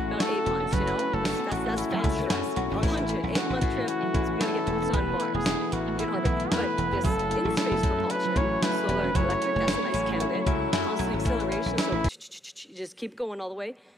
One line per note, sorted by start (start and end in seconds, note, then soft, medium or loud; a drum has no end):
0.00 0.13 A1 medium
0.00 2.79 C#3 medium
0.00 2.79 F#3 medium
0.00 0.19 A3 loud
0.00 11.22 A3 medium
0.00 0.20 C#4 medium
0.00 0.20 E4 loud
0.00 2.79 E4 medium
0.00 0.17 F#4 medium
0.00 0.20 F#4 loud
0.19 0.39 A3 medium
0.19 0.39 C#4 medium
0.19 0.40 E4 medium
0.19 0.40 F#4 loud
0.19 0.75 A4 loud
0.19 muted clean electric guitar stroke soft
0.19 snare loud
0.19 closed hi-hat medium
0.46 0.66 E1 medium
0.46 0.66 A3 medium
0.46 0.55 B3 medium
0.46 0.66 C#4 medium
0.46 0.66 E4 medium
0.46 0.66 F#4 medium
0.46 closed hi-hat medium
0.60 0.67 C#4 medium
0.72 0.92 F#1 loud
0.72 0.81 F#3 medium
0.72 0.92 A3 medium
0.72 0.92 C#4 medium
0.72 0.92 E4 medium
0.72 0.93 F#4 loud
0.72 1.16 B4 loud
0.72 kick loud
0.72 closed hi-hat medium
0.87 closed hi-hat soft
0.99 1.18 A3 medium
0.99 1.19 C#4 medium
0.99 1.19 E4 medium
0.99 1.19 F#4 medium
0.99 muted clean electric guitar stroke soft
0.99 closed hi-hat medium
1.13 1.33 F#1 medium
1.13 1.20 A3 medium
1.13 1.53 A4 medium
1.24 1.44 A3 medium
1.24 1.45 C#4 medium
1.24 1.45 E4 medium
1.24 1.45 F#4 medium
1.24 snare loud
1.24 closed hi-hat medium
1.40 1.47 B3 medium
1.51 1.82 A1 medium
1.51 1.71 A3 medium
1.51 1.71 C#4 medium
1.51 1.71 E4 medium
1.51 1.79 F#4 medium
1.51 1.71 F#4 medium
1.51 muted clean electric guitar stroke soft
1.51 closed hi-hat medium
1.66 1.73 A3 medium
1.77 1.97 A3 medium
1.77 1.97 C#4 medium
1.77 2.57 E4 medium
1.77 1.97 E4 medium
1.77 1.98 F#4 medium
1.77 muted clean electric guitar stroke soft
1.77 closed hi-hat medium
1.92 1.99 F#3 medium
2.03 2.24 C#2 medium
2.03 2.23 A3 medium
2.03 2.13 A3 medium
2.03 2.23 C#4 medium
2.03 2.24 E4 medium
2.03 2.24 A4 loud
2.03 kick medium
2.03 closed hi-hat medium
2.29 2.41 F#2 medium
2.29 2.50 A3 medium
2.29 2.50 C#4 medium
2.29 2.57 C#4 medium
2.29 2.50 E4 medium
2.29 2.50 F#4 loud
2.29 muted clean electric guitar stroke soft
2.29 snare loud
2.29 closed hi-hat medium
2.56 2.68 B1 medium
2.56 2.76 A3 medium
2.56 2.65 B3 medium
2.56 2.76 C#4 medium
2.56 2.77 E4 medium
2.56 2.70 F#4 medium
2.56 2.77 F#4 medium
2.56 closed hi-hat medium
2.70 2.80 G#1 medium
2.70 2.79 C#4 medium
2.70 2.81 E4 medium
2.82 3.14 A1 loud
2.82 4.65 C#3 medium
2.82 3.02 E3 loud
2.82 7.00 E3 medium
2.82 3.03 A3 medium
2.82 2.92 A3 medium
2.82 3.03 C#4 loud
2.82 3.21 E4 medium
2.82 12.09 E4 medium
2.82 3.03 E4 loud
2.82 kick loud
2.82 closed hi-hat medium
2.97 closed hi-hat soft
3.09 3.29 E3 medium
3.09 3.29 A3 medium
3.09 3.29 C#4 medium
3.09 3.29 E4 medium
3.09 muted clean electric guitar stroke soft
3.09 closed hi-hat medium
3.24 3.33 B1 medium
3.24 3.31 B3 medium
3.35 3.55 E3 medium
3.35 3.55 A3 medium
3.35 3.55 C#4 medium
3.35 3.85 F#4 medium
3.35 3.55 F#4 medium
3.35 snare loud
3.35 closed hi-hat medium
3.50 3.59 A1 medium
3.50 3.57 C#4 medium
3.61 3.82 A2 medium
3.61 3.81 E3 medium
3.61 3.81 A3 medium
3.61 3.81 C#4 medium
3.61 3.82 E4 medium
3.61 muted clean electric guitar stroke soft
3.61 kick medium
3.61 closed hi-hat medium
3.77 3.84 A3 medium
3.87 4.07 E3 medium
3.87 4.08 A3 medium
3.87 4.08 C#4 medium
3.87 4.08 E4 medium
3.87 4.43 F#4 medium
3.87 muted clean electric guitar stroke soft
3.87 closed hi-hat medium
4.03 4.10 F#3 medium
4.14 4.34 A1 medium
4.14 4.34 E3 medium
4.14 4.34 A3 medium
4.14 4.23 A3 medium
4.14 4.34 C#4 medium
4.14 4.34 E4 loud
4.14 kick medium
4.14 closed hi-hat medium
4.40 4.60 E3 medium
4.40 4.60 A3 medium
4.40 4.60 C#4 medium
4.40 4.61 E4 medium
4.40 4.96 A4 medium
4.40 muted clean electric guitar stroke soft
4.40 snare loud
4.40 closed hi-hat medium
4.66 4.87 E1 medium
4.66 7.02 B2 medium
4.66 5.10 E3 medium
4.66 5.10 A3 medium
4.66 5.10 B3 medium
4.66 4.76 B3 medium
4.66 5.11 E4 medium
4.66 closed hi-hat medium
4.82 4.89 C#4 medium
4.94 5.13 E1 loud
4.94 5.02 E3 medium
4.94 5.34 B4 loud
4.94 kick loud
4.94 closed hi-hat medium
5.20 5.39 E3 medium
5.20 5.40 A3 medium
5.20 5.40 B3 medium
5.20 5.40 E4 medium
5.20 muted clean electric guitar stroke soft
5.20 closed hi-hat medium
5.34 5.54 E1 medium
5.34 5.42 A3 medium
5.34 5.75 G#4 medium
5.45 5.65 E3 medium
5.45 5.66 A3 medium
5.45 5.66 B3 medium
5.45 5.66 E4 medium
5.45 snare loud
5.45 closed hi-hat medium
5.61 5.68 B3 medium
5.72 6.03 A1 medium
5.72 5.92 E3 medium
5.72 5.92 A3 medium
5.72 5.92 B3 medium
5.72 5.93 E4 medium
5.72 6.01 F#4 medium
5.72 muted clean electric guitar stroke soft
5.72 closed hi-hat medium
5.88 5.95 A3 medium
5.99 6.18 E3 medium
5.99 6.19 A3 medium
5.99 6.19 B3 medium
5.99 6.54 E4 medium
5.99 6.19 E4 medium
5.99 muted clean electric guitar stroke soft
5.99 closed hi-hat medium
6.14 6.21 F#3 medium
6.25 6.45 B1 medium
6.25 6.45 E3 medium
6.25 6.34 E3 medium
6.25 6.45 A3 medium
6.25 6.45 B3 medium
6.25 6.45 E4 medium
6.25 kick medium
6.25 closed hi-hat medium
6.40 closed hi-hat soft
6.51 6.63 E2 medium
6.51 6.71 E3 medium
6.51 6.71 A3 medium
6.51 6.71 B3 medium
6.51 6.72 E4 loud
6.51 7.05 B4 medium
6.51 muted clean electric guitar stroke soft
6.51 snare loud
6.51 closed hi-hat medium
6.78 6.89 E1 medium
6.78 6.97 E3 medium
6.78 6.87 E3 medium
6.78 6.98 A3 medium
6.78 6.98 B3 medium
6.78 6.98 E4 medium
6.78 closed hi-hat medium
6.92 7.01 E1 medium
6.92 7.00 B3 medium
7.03 7.35 F#1 medium
7.03 11.21 C#3 medium
7.03 7.23 F#3 medium
7.03 11.21 F#3 medium
7.03 7.13 F#3 medium
7.03 7.24 A3 medium
7.03 7.24 C#4 medium
7.03 7.24 E4 medium
7.03 7.54 A4 loud
7.03 kick loud
7.03 closed hi-hat medium
7.19 closed hi-hat medium
7.30 7.50 F#3 medium
7.30 7.50 A3 medium
7.30 7.50 C#4 medium
7.30 7.51 E4 medium
7.30 muted clean electric guitar stroke soft
7.30 closed hi-hat medium
7.45 7.54 A1 medium
7.45 7.52 A3 medium
7.56 7.76 F#3 medium
7.56 7.76 A3 medium
7.56 7.77 C#4 medium
7.56 7.77 E4 medium
7.56 8.13 A4 medium
7.56 snare loud
7.56 closed hi-hat medium
7.71 7.80 F#1 medium
7.71 7.79 B3 medium
7.83 8.03 F#2 medium
7.83 8.03 F#3 medium
7.83 8.03 A3 medium
7.83 8.03 C#4 medium
7.83 8.03 E4 medium
7.83 muted clean electric guitar stroke soft
7.83 kick medium
7.83 closed hi-hat medium
7.99 8.05 A3 medium
8.09 8.29 F#3 medium
8.09 8.29 A3 medium
8.09 8.30 C#4 medium
8.09 8.30 E4 medium
8.09 8.39 B4 loud
8.09 muted clean electric guitar stroke soft
8.09 closed hi-hat medium
8.25 8.31 F#3 medium
8.35 8.56 A1 medium
8.35 8.55 F#3 medium
8.35 8.55 A3 medium
8.35 8.45 A3 medium
8.35 8.56 C#4 medium
8.35 8.56 E4 medium
8.35 8.65 C#5 medium
8.35 kick medium
8.35 closed hi-hat medium
8.62 8.82 F#3 medium
8.62 8.82 A3 medium
8.62 8.82 C#4 medium
8.62 8.82 E4 medium
8.62 9.17 B4 loud
8.62 muted clean electric guitar stroke soft
8.62 snare loud
8.62 closed hi-hat medium
8.88 9.08 E1 medium
8.88 9.08 F#3 medium
8.88 9.09 A3 medium
8.88 8.98 B3 medium
8.88 9.09 C#4 medium
8.88 9.09 E4 medium
8.88 closed hi-hat medium
9.04 9.11 C#4 medium
9.15 9.35 F#1 loud
9.15 9.34 F#3 medium
9.15 9.24 F#3 medium
9.15 9.35 A3 medium
9.15 9.35 C#4 medium
9.15 9.35 E4 loud
9.15 10.73 C#5 loud
9.15 kick loud
9.15 closed hi-hat medium
9.30 closed hi-hat soft
9.42 9.61 F#3 medium
9.42 9.61 A3 medium
9.42 9.61 C#4 medium
9.42 9.61 E4 medium
9.42 muted clean electric guitar stroke soft
9.42 closed hi-hat medium
9.56 9.75 F#1 medium
9.56 9.63 A3 medium
9.67 9.87 F#3 medium
9.67 9.87 A3 medium
9.67 9.87 C#4 medium
9.67 9.95 E4 medium
9.67 9.88 E4 medium
9.67 snare loud
9.67 closed hi-hat medium
9.83 9.89 B3 medium
9.94 10.25 A1 medium
9.94 10.13 F#3 medium
9.94 10.14 A3 medium
9.94 10.21 C#4 medium
9.94 10.14 C#4 medium
9.94 10.14 E4 medium
9.94 muted clean electric guitar stroke soft
9.94 closed hi-hat medium
10.09 10.16 A3 medium
10.20 10.40 F#3 medium
10.20 10.40 A3 medium
10.20 10.40 C#4 medium
10.20 10.40 E4 medium
10.20 10.53 F#4 loud
10.20 muted clean electric guitar stroke soft
10.20 closed hi-hat medium
10.35 10.42 F#3 medium
10.46 10.66 C#2 medium
10.46 10.66 F#3 loud
10.46 10.55 A3 medium
10.46 10.66 A3 loud
10.46 10.66 C#4 loud
10.46 10.66 E4 loud
10.46 kick medium
10.46 closed hi-hat medium
10.55 10.72 E4 medium
10.72 10.84 F#2 medium
10.72 10.92 F#3 loud
10.72 10.92 A3 loud
10.72 10.92 C#4 medium
10.72 11.00 E4 loud
10.72 10.93 E4 loud
10.72 muted clean electric guitar stroke soft
10.72 snare loud
10.72 closed hi-hat medium
10.99 11.10 B1 medium
10.99 11.18 F#3 medium
10.99 11.19 A3 medium
10.99 11.08 B3 medium
10.99 11.62 C#4 medium
10.99 11.19 C#4 medium
10.99 11.19 E4 medium
10.99 closed hi-hat medium
11.14 11.22 G#1 medium
11.14 11.20 C#4 medium
11.25 11.56 A1 loud
11.25 12.09 C#3 medium
11.25 11.45 E3 loud
11.25 12.09 E3 medium
11.25 11.34 A3 medium
11.25 11.45 A3 medium
11.25 12.09 A3 medium
11.25 11.45 C#4 medium
11.25 11.45 E4 loud
11.25 kick loud
11.25 closed hi-hat medium
11.40 closed hi-hat soft
11.51 11.71 E3 medium
11.51 11.71 A3 medium
11.51 11.71 C#4 medium
11.51 11.72 E4 medium
11.51 muted clean electric guitar stroke soft
11.51 closed hi-hat medium
11.66 11.75 B1 medium
11.66 11.73 B3 medium
11.78 11.97 E3 medium
11.78 11.98 A3 medium
11.78 11.98 C#4 medium
11.78 12.09 E4 medium
11.78 11.98 E4 medium
11.78 snare loud
11.78 closed hi-hat medium
11.92 12.01 A1 medium
11.92 11.99 C#4 medium
12.04 12.09 A2 medium
12.04 12.09 E3 medium
12.04 12.09 A3 medium
12.04 12.09 C#4 medium
12.04 12.09 E4 medium
12.04 muted clean electric guitar stroke soft
12.04 kick medium
12.04 closed hi-hat medium